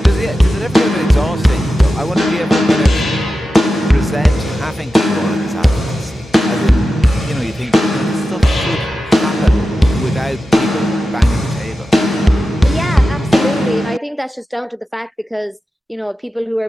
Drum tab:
CC |----------------|x---------------|----------------|x---------------|
HH |o-o-o-o-o-o-----|----o---o---o---|o---o---o---o---|----o---o---o---|
SD |----o-------o-oo|----o-------o---|----o-------o---|----o-------o---|
BD |o-o---o-o-o-----|o-----o-o-------|o-----o-o-------|o-----o-o-------|

CC |----------------|
HH |o---o---o---o---|
SD |----o-------o---|
BD |o-----o-o-o-----|